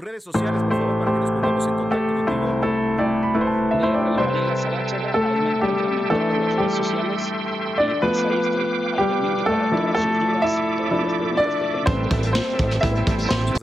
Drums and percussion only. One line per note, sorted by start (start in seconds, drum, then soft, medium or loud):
11.87 kick loud
11.87 closed hi-hat medium
12.11 kick medium
12.11 closed hi-hat medium
12.23 closed hi-hat soft
12.35 snare medium
12.59 kick medium
12.59 closed hi-hat medium
12.71 snare soft
12.71 closed hi-hat soft
12.83 kick medium
12.83 closed hi-hat medium
12.95 closed hi-hat soft
13.07 kick medium
13.07 closed hi-hat medium
13.18 closed hi-hat soft
13.30 snare medium